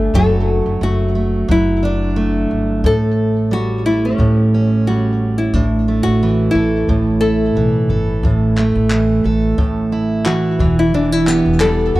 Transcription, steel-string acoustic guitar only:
0, 0, Header, 1, 2, 480
1, 0, Start_track
1, 0, Tempo, 674157
1, 105, Time_signature, 4, 2, 24, 8
1, 8538, End_track
2, 0, Start_track
2, 0, Title_t, "Steel-string acoustic guitar"
2, 0, Program_c, 0, 25
2, 0, Note_on_c, 0, 55, 66
2, 0, Note_on_c, 0, 57, 62
2, 0, Note_on_c, 0, 62, 55
2, 0, Note_on_c, 0, 67, 57
2, 101, Note_off_c, 0, 55, 0
2, 104, Note_on_c, 0, 54, 69
2, 108, Note_off_c, 0, 67, 0
2, 111, Note_on_c, 0, 66, 50
2, 575, Note_off_c, 0, 57, 0
2, 577, Note_on_c, 0, 57, 53
2, 817, Note_off_c, 0, 57, 0
2, 820, Note_on_c, 0, 57, 50
2, 1048, Note_off_c, 0, 54, 0
2, 1057, Note_on_c, 0, 54, 69
2, 1298, Note_off_c, 0, 62, 0
2, 1301, Note_on_c, 0, 62, 58
2, 1536, Note_off_c, 0, 57, 0
2, 1539, Note_on_c, 0, 57, 62
2, 2022, Note_on_c, 0, 45, 72
2, 2024, Note_off_c, 0, 66, 0
2, 2027, Note_on_c, 0, 69, 50
2, 2074, Note_off_c, 0, 54, 0
2, 2076, Note_off_c, 0, 62, 0
2, 2500, Note_on_c, 0, 55, 52
2, 2521, Note_off_c, 0, 57, 0
2, 2751, Note_on_c, 0, 57, 51
2, 2979, Note_off_c, 0, 45, 0
2, 2987, Note_on_c, 0, 45, 66
2, 3234, Note_on_c, 0, 61, 53
2, 3463, Note_off_c, 0, 55, 0
2, 3474, Note_on_c, 0, 55, 53
2, 3939, Note_off_c, 0, 45, 0
2, 3948, Note_on_c, 0, 45, 67
2, 4003, Note_off_c, 0, 55, 0
2, 4003, Note_off_c, 0, 61, 0
2, 4184, Note_off_c, 0, 57, 0
2, 4187, Note_on_c, 0, 57, 56
2, 4434, Note_on_c, 0, 52, 54
2, 4517, Note_off_c, 0, 69, 0
2, 4665, Note_on_c, 0, 69, 57
2, 4897, Note_off_c, 0, 45, 0
2, 4906, Note_on_c, 0, 45, 69
2, 5145, Note_on_c, 0, 64, 51
2, 5384, Note_off_c, 0, 52, 0
2, 5387, Note_on_c, 0, 52, 60
2, 5614, Note_off_c, 0, 69, 0
2, 5623, Note_on_c, 0, 69, 56
2, 5863, Note_off_c, 0, 45, 0
2, 5872, Note_on_c, 0, 45, 70
2, 6106, Note_off_c, 0, 57, 0
2, 6117, Note_on_c, 0, 57, 58
2, 6349, Note_off_c, 0, 52, 0
2, 6352, Note_on_c, 0, 52, 54
2, 6580, Note_off_c, 0, 69, 0
2, 6589, Note_on_c, 0, 69, 56
2, 6813, Note_off_c, 0, 45, 0
2, 6821, Note_on_c, 0, 45, 71
2, 7062, Note_off_c, 0, 64, 0
2, 7064, Note_on_c, 0, 64, 58
2, 7301, Note_off_c, 0, 52, 0
2, 7303, Note_on_c, 0, 52, 59
2, 7549, Note_off_c, 0, 52, 0
2, 7549, Note_on_c, 0, 52, 73
2, 7595, Note_off_c, 0, 45, 0
2, 7599, Note_off_c, 0, 69, 0
2, 7603, Note_off_c, 0, 57, 0
2, 7782, Note_off_c, 0, 52, 0
2, 7790, Note_on_c, 0, 52, 76
2, 8026, Note_on_c, 0, 59, 59
2, 8269, Note_on_c, 0, 55, 59
2, 8511, Note_on_c, 0, 66, 57
2, 8533, Note_off_c, 0, 64, 0
2, 8538, Note_off_c, 0, 52, 0
2, 8538, Note_off_c, 0, 55, 0
2, 8538, Note_off_c, 0, 59, 0
2, 8538, Note_off_c, 0, 66, 0
2, 8538, End_track
0, 0, End_of_file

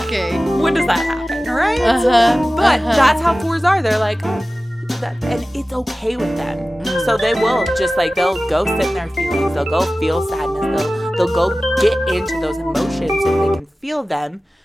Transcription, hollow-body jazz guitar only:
0, 0, Header, 1, 2, 480
1, 0, Start_track
1, 0, Key_signature, -1, "minor"
1, 0, Tempo, 491400
1, 1412, Time_signature, 4, 2, 24, 8
1, 13284, End_track
2, 0, Start_track
2, 0, Title_t, "Hollow-body jazz guitar"
2, 0, Program_c, 0, 26
2, 299, Note_on_c, 0, 50, 56
2, 305, Note_on_c, 0, 55, 61
2, 307, Note_on_c, 0, 60, 59
2, 311, Note_on_c, 0, 65, 62
2, 905, Note_off_c, 0, 50, 0
2, 908, Note_off_c, 0, 55, 0
2, 909, Note_off_c, 0, 60, 0
2, 911, Note_off_c, 0, 65, 0
2, 2214, Note_on_c, 0, 50, 59
2, 2220, Note_on_c, 0, 54, 56
2, 2224, Note_on_c, 0, 60, 56
2, 2228, Note_on_c, 0, 63, 66
2, 2359, Note_off_c, 0, 50, 0
2, 2362, Note_off_c, 0, 54, 0
2, 2364, Note_off_c, 0, 60, 0
2, 2366, Note_off_c, 0, 63, 0
2, 3187, Note_on_c, 0, 55, 51
2, 3188, Note_on_c, 0, 58, 58
2, 3194, Note_on_c, 0, 65, 53
2, 3197, Note_on_c, 0, 69, 58
2, 3326, Note_off_c, 0, 55, 0
2, 3326, Note_off_c, 0, 58, 0
2, 3329, Note_off_c, 0, 65, 0
2, 3331, Note_off_c, 0, 69, 0
2, 4142, Note_on_c, 0, 55, 62
2, 4143, Note_on_c, 0, 58, 55
2, 4151, Note_on_c, 0, 65, 59
2, 4154, Note_on_c, 0, 69, 63
2, 4283, Note_off_c, 0, 55, 0
2, 4284, Note_off_c, 0, 58, 0
2, 4287, Note_off_c, 0, 65, 0
2, 4289, Note_off_c, 0, 69, 0
2, 5098, Note_on_c, 0, 52, 49
2, 5105, Note_on_c, 0, 58, 56
2, 5108, Note_on_c, 0, 62, 56
2, 5241, Note_off_c, 0, 52, 0
2, 5245, Note_off_c, 0, 58, 0
2, 5246, Note_off_c, 0, 62, 0
2, 6040, Note_on_c, 0, 52, 60
2, 6047, Note_on_c, 0, 58, 63
2, 6055, Note_on_c, 0, 62, 72
2, 6656, Note_off_c, 0, 52, 0
2, 6660, Note_off_c, 0, 58, 0
2, 6664, Note_off_c, 0, 62, 0
2, 7170, Note_on_c, 0, 53, 52
2, 7174, Note_on_c, 0, 57, 51
2, 7178, Note_on_c, 0, 64, 51
2, 7178, Note_on_c, 0, 67, 57
2, 7457, Note_off_c, 0, 53, 0
2, 7459, Note_off_c, 0, 57, 0
2, 7461, Note_off_c, 0, 64, 0
2, 7461, Note_off_c, 0, 67, 0
2, 8448, Note_on_c, 0, 53, 57
2, 8453, Note_on_c, 0, 64, 60
2, 8456, Note_on_c, 0, 57, 60
2, 8461, Note_on_c, 0, 67, 68
2, 8597, Note_off_c, 0, 53, 0
2, 8599, Note_off_c, 0, 64, 0
2, 8601, Note_off_c, 0, 57, 0
2, 8604, Note_off_c, 0, 67, 0
2, 9093, Note_on_c, 0, 52, 52
2, 9097, Note_on_c, 0, 58, 59
2, 9098, Note_on_c, 0, 62, 60
2, 9106, Note_on_c, 0, 67, 57
2, 9378, Note_off_c, 0, 52, 0
2, 9381, Note_off_c, 0, 58, 0
2, 9381, Note_off_c, 0, 62, 0
2, 9385, Note_off_c, 0, 67, 0
2, 10368, Note_on_c, 0, 55, 55
2, 10374, Note_on_c, 0, 61, 54
2, 10380, Note_on_c, 0, 64, 59
2, 10517, Note_off_c, 0, 55, 0
2, 10520, Note_off_c, 0, 61, 0
2, 10524, Note_off_c, 0, 64, 0
2, 12455, Note_on_c, 0, 50, 54
2, 12459, Note_on_c, 0, 55, 50
2, 12466, Note_on_c, 0, 60, 49
2, 12470, Note_on_c, 0, 65, 59
2, 12740, Note_off_c, 0, 50, 0
2, 12742, Note_off_c, 0, 55, 0
2, 12745, Note_off_c, 0, 60, 0
2, 12748, Note_off_c, 0, 65, 0
2, 12944, Note_on_c, 0, 52, 54
2, 12950, Note_on_c, 0, 59, 57
2, 12952, Note_on_c, 0, 62, 55
2, 12954, Note_on_c, 0, 67, 59
2, 13224, Note_off_c, 0, 52, 0
2, 13227, Note_off_c, 0, 59, 0
2, 13229, Note_off_c, 0, 62, 0
2, 13230, Note_off_c, 0, 67, 0
2, 13284, End_track
0, 0, End_of_file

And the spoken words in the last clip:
Okay. when does that happen, right? Uh-huh. but uh-huh. that's how fours are. They're like, oh, that, and it's okay with them. Mm. So they will just like they'll go sit in their feelings. They'll go feel sadness. They'll they'll go get into those emotions so that they can feel them,